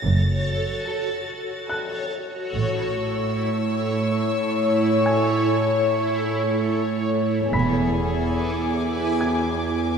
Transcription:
Already playing: synth texture F#4 A4 C#5, grand piano F#6, violin section A6 A#6
0.04 double bass section F#1, cello section F#2
0.32 violin section A6
0.88 violin section A4
1.69 violin section A4, grand piano F#6
2.52 double bass section A1, cello section A2, synth texture E4 A4 C#5, violin section C#5 C#6 E6
5.06 grand piano G#5 G#6
7.52 double bass section E1, cello section E2, synth texture E4 B4 G#5, violin section G#4 G#5, grand piano B5 B6
8.36 violin section D6
9.21 grand piano G#5 G#6

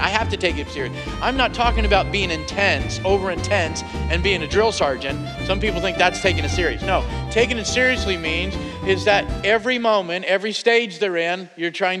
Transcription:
Already playing: upright bass E2
0.09 fiddle G4, snare
0.20 upright bass F2, hollow-body jazz guitar F3 C4 D#4 A4, fiddle A4, brush sweep, snare
0.38 fiddle A4, muted upright bass stroke
0.49 upright bass D#2, hollow-body jazz guitar F3 C4 D#4 A4, snare, hi-hat pedal
0.66 fiddle C5, snare
0.77 upright bass C2, hollow-body jazz guitar F3 C4 D#4 A4, brush sweep, snare
0.94 fiddle D5
1.06 upright bass G1, hollow-body jazz guitar F3 C4 D#4 A4, fiddle D#5, snare, hi-hat pedal
1.25 snare
1.35 upright bass A1, hollow-body jazz guitar F3 C4 D#4 A4, fiddle C5, brush sweep, snare
1.54 fiddle C5
1.63 upright bass A#1, hollow-body jazz guitar F3 C4 D#4 A4, fiddle C5, snare, hi-hat pedal
1.74 snare
1.82 snare
1.93 upright bass C2, hollow-body jazz guitar F3 C4 D#4 A4, brush sweep, snare
2.21 upright bass D#2, hollow-body jazz guitar F3 C4 D#4 A4, fiddle C5, snare, hi-hat pedal
2.50 upright bass F#2, hollow-body jazz guitar C3 F#3 A3 D#4 F#4, fiddle A4, brush sweep, snare
2.69 fiddle D5, snare
2.79 upright bass A2, hollow-body jazz guitar C3 F#3 A3 D#4 F#4, snare, hi-hat pedal
2.97 snare
3.07 upright bass G#2, hollow-body jazz guitar C3 F#3 A3 D#4 F#4, fiddle C5, brush sweep, snare
3.36 upright bass F#2, hollow-body jazz guitar C3 F#3 A3 D#4 F#4, fiddle C5, snare, hi-hat pedal
3.55 snare
3.63 upright bass E2, hollow-body jazz guitar C3 G3 A#3 E4 G4, fiddle A#4, brush sweep, snare
3.75 snare
3.85 snare
3.94 upright bass D2, hollow-body jazz guitar C3 G3 A#3 E4 G4, snare, hi-hat pedal
4.12 snare
4.22 upright bass C2, hollow-body jazz guitar C3 G3 A#3 E4 G4, brush sweep, snare
4.38 fiddle C5
4.49 upright bass E2, hollow-body jazz guitar C3 G3 A#3 E4 G4, fiddle D5, snare, hi-hat pedal
4.69 snare
4.79 upright bass D2, hollow-body jazz guitar D3 F3 C4 D4 A4, fiddle C5, brush sweep, snare
4.97 fiddle E5
5.09 upright bass C2, hollow-body jazz guitar D3 F3 C4 D4 A4, snare, hi-hat pedal
5.25 fiddle F5, snare
5.36 upright bass A#1, hollow-body jazz guitar D3 F3 C4 D4, fiddle D5, brush sweep, snare
5.40 hollow-body jazz guitar A4
5.65 upright bass A1, hollow-body jazz guitar D3 F3 C4 D4 A4, fiddle E5, snare, hi-hat pedal
5.85 snare
5.94 upright bass G1, hollow-body jazz guitar D3 F3 B3 D4 G4, fiddle D5, brush sweep, snare
6.12 fiddle F5
6.24 upright bass F1, hollow-body jazz guitar D3 F3 B3 D4 G4, snare, hi-hat pedal
6.40 fiddle G5, snare
6.50 upright bass A1, hollow-body jazz guitar D3 F3 B3 D4 G4, fiddle F5, brush sweep, snare
6.80 upright bass B1, hollow-body jazz guitar D3 F3 B3 D4 G4, fiddle D5, snare, hi-hat pedal
6.97 fiddle B4, snare
7.08 upright bass C2, hollow-body jazz guitar C3 G3 A#3, fiddle A#4, brush sweep, snare
7.12 hollow-body jazz guitar E4 G4
7.27 fiddle D5
7.38 upright bass D2, hollow-body jazz guitar C3 G3 A#3 E4 G4, snare, hi-hat pedal
7.48 fiddle D5
7.55 fiddle E5, snare
7.68 upright bass E2, hollow-body jazz guitar C3 G3 A#3 E4 G4, brush sweep, snare
7.96 upright bass D#2, hollow-body jazz guitar C3 G3 A#3 E4 G4, snare, hi-hat pedal
8.25 upright bass D2, hollow-body jazz guitar D3 F3 C4 D4 A4, fiddle C5, brush sweep, snare
8.43 fiddle D5
8.52 upright bass F2, hollow-body jazz guitar D3 F3 C4 D4 A4, fiddle C5, snare, hi-hat pedal
8.70 fiddle B4, snare
8.82 upright bass G2, hollow-body jazz guitar D3 F3 B3 D4 G4, brush sweep, snare
9.01 muted upright bass stroke
9.11 upright bass D2, hollow-body jazz guitar D3 F3 B3 D4 G4, hi-hat pedal
9.29 upright bass C2, hollow-body jazz guitar C3 G3 A#3 E4 G4, fiddle E5, kick, snare, crash

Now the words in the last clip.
I have to take it serious. I'm not talking about being intense, over intense, and being a drill sergeant. Some people think that's taking it serious. No, taking it seriously means is that every moment, every stage they're in, you're trying